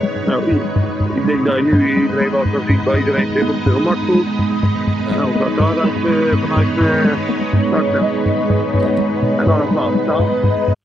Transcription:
Already playing: string machine G#3 B3 D#4 B4 C#5
0.03 analog synth bass G#3
0.27 analog synth bass G#3
0.51 analog synth bass G#2
0.76 analog synth bass G#2
1.00 analog synth bass G#2
1.24 analog synth bass G#3
1.37 string machine D#5
1.48 analog synth bass B3
1.72 analog synth bass G#2
1.97 analog synth bass G#3
2.21 analog synth bass G#3
2.45 analog synth bass G#2
2.69 analog synth bass G#2
2.93 analog synth bass G#2
3.17 analog synth bass G#3
3.42 analog synth bass B3
3.66 analog synth bass G#2
3.90 analog synth bass G#3
4.14 analog synth bass G#3
4.38 analog synth bass G#2
4.63 analog synth bass G#2
4.87 analog synth bass G#2
5.11 analog synth bass G#3
5.25 string machine C#5
5.35 analog synth bass B3
5.59 analog synth bass G#2
5.84 analog synth bass G#3
6.08 analog synth bass G#3
6.32 analog synth bass G#2
6.56 analog synth bass G#2
6.80 analog synth bass G#2
7.04 analog synth bass G#3
7.29 analog synth bass B3
7.53 analog synth bass G#2, soft synth lead C#5
7.77 analog synth bass G#3
8.01 analog synth bass G#3, soft synth lead D#5
8.25 analog synth bass G#2
8.49 analog synth bass G#2, soft synth lead C#5
8.74 analog synth bass G#2
8.98 analog synth bass G#3
9.11 string machine D#5
9.22 analog synth bass B2
9.46 analog synth bass G#2, soft synth lead B4
9.71 analog synth bass G#3
9.95 analog synth bass G#3
10.19 analog synth bass G#2
10.43 analog synth bass G#2
10.68 analog synth bass G#2

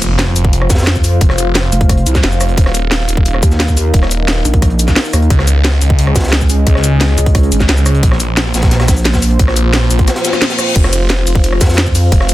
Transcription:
Already playing: detuned saw bass F1, analog synth pad F4 C5 F5, impact
0.01 closed hi-hat, shaker
0.19 snare, closed hi-hat
0.28 snare
0.36 detuned saw bass F1, closed hi-hat, shaker
0.45 kick
0.53 detuned saw bass F1, closed hi-hat
0.62 cross-stick
0.69 wobble bass F2, kick, snare, closed hi-hat, shaker
0.75 snare, closed hi-hat
0.78 snare, closed hi-hat, shaker
0.83 snare, closed hi-hat
0.87 snare, closed hi-hat
0.96 kick, shaker
1.04 closed hi-hat, open hi-hat, shaker
1.21 detuned saw bass F1, kick, closed hi-hat
1.30 cross-stick, snare
1.38 closed hi-hat, shaker
1.55 snare, closed hi-hat
1.64 snare
1.72 wobble bass F1, closed hi-hat, shaker
1.81 kick, closed hi-hat
1.89 kick, cross-stick, closed hi-hat
1.97 closed hi-hat
2.06 wobble bass C2, closed hi-hat, shaker
2.15 kick, snare, shaker
2.23 detuned saw bass F1, snare, closed hi-hat
2.32 shaker
2.41 cross-stick, closed hi-hat, open hi-hat, shaker
2.48 closed hi-hat
2.57 detuned saw bass D#1, analog synth pad D#4 A#4, kick, closed hi-hat
2.66 cross-stick, snare
2.75 closed hi-hat, shaker
2.91 snare, closed hi-hat
3.01 snare
3.08 detuned saw bass D#1, closed hi-hat, shaker
3.17 kick
3.25 detuned saw bass D#1, closed hi-hat
3.34 cross-stick
3.43 wobble bass D#2, kick, closed hi-hat, shaker
3.51 snare, shaker
3.60 snare, closed hi-hat
3.68 kick, shaker
3.77 closed hi-hat, open hi-hat, shaker
3.94 detuned saw bass D#1, kick, closed hi-hat
4.02 cross-stick, snare
4.11 closed hi-hat, shaker
4.28 snare, closed hi-hat
4.37 snare
4.45 wobble bass A#1, closed hi-hat, shaker
4.54 kick, closed hi-hat
4.62 kick, cross-stick, closed hi-hat
4.70 closed hi-hat
4.79 closed hi-hat, shaker
4.88 kick, snare, shaker
4.96 snare, closed hi-hat, open hi-hat
5.05 shaker
5.13 wobble bass D#2, cross-stick, closed hi-hat, open hi-hat, shaker
5.22 closed hi-hat
5.30 detuned saw bass C#2, analog synth pad C#4 G#4 D#5, kick, closed hi-hat
5.39 cross-stick, snare
5.47 closed hi-hat, shaker
5.64 snare, closed hi-hat
5.73 snare
5.82 detuned saw bass C#2, closed hi-hat, shaker
5.90 kick
5.99 detuned saw bass C#2, closed hi-hat
6.07 cross-stick
6.15 wobble bass C#2, kick, snare, closed hi-hat, shaker
6.19 snare, closed hi-hat
6.24 snare, closed hi-hat, shaker
6.28 snare, closed hi-hat
6.33 snare, closed hi-hat
6.41 kick, shaker
6.49 closed hi-hat, open hi-hat, shaker
6.67 detuned saw bass C#2, kick, closed hi-hat
6.75 cross-stick, snare
6.84 closed hi-hat, shaker
7.01 snare, closed hi-hat
7.09 snare
7.18 wobble bass C#2, closed hi-hat, shaker
7.26 kick, closed hi-hat
7.35 kick, cross-stick, closed hi-hat
7.43 closed hi-hat
7.52 wobble bass G#1, closed hi-hat, shaker
7.60 kick, snare, shaker
7.68 detuned saw bass C#2, snare, closed hi-hat
7.77 shaker
7.86 cross-stick, closed hi-hat, open hi-hat, shaker
7.95 closed hi-hat
8.03 detuned saw bass A#1, analog synth pad A#3 F4 C5, kick, closed hi-hat
8.12 cross-stick, snare
8.20 closed hi-hat, shaker
8.37 snare, closed hi-hat
8.46 snare
8.54 detuned saw bass A#1, snare, closed hi-hat, shaker
8.62 kick, snare, closed hi-hat
8.71 detuned saw bass A#1, snare, closed hi-hat
8.80 cross-stick, snare, closed hi-hat
8.88 wobble bass A#1, kick, snare, closed hi-hat, open hi-hat, shaker
8.97 shaker
9.05 snare, closed hi-hat
9.14 kick, snare, open hi-hat, shaker
9.22 open hi-hat, shaker
9.31 closed hi-hat
9.39 detuned saw bass A#1, kick, closed hi-hat
9.48 cross-stick, snare
9.56 closed hi-hat, shaker
9.73 snare, closed hi-hat
9.83 snare
9.91 detuned saw bass A#1, closed hi-hat, shaker
9.99 kick, closed hi-hat
10.08 cross-stick, snare, closed hi-hat, reverse cymbal, shaker
10.16 snare, closed hi-hat
10.25 snare, closed hi-hat, shaker
10.33 cross-stick, snare, shaker
10.41 snare, closed hi-hat
10.50 snare, closed hi-hat, shaker
10.59 cross-stick, snare, open hi-hat, shaker
10.69 closed hi-hat
10.76 detuned saw bass F1, analog synth pad F5, kick, closed hi-hat, crash
10.84 cross-stick, snare
10.93 closed hi-hat, ride, shaker
11.09 snare, closed hi-hat
11.18 snare
11.27 detuned saw bass F1, closed hi-hat, ride, shaker
11.35 kick
11.44 detuned saw bass F1, closed hi-hat
11.52 cross-stick
11.61 wobble bass F2, kick, snare, closed hi-hat, ride, shaker
11.65 snare, closed hi-hat
11.69 snare, closed hi-hat, shaker
11.74 snare, closed hi-hat
11.78 snare, closed hi-hat
11.86 kick, shaker
11.95 closed hi-hat, open hi-hat, ride, shaker
12.12 detuned saw bass F1, kick, closed hi-hat
12.21 cross-stick, snare
12.28 closed hi-hat, ride, shaker

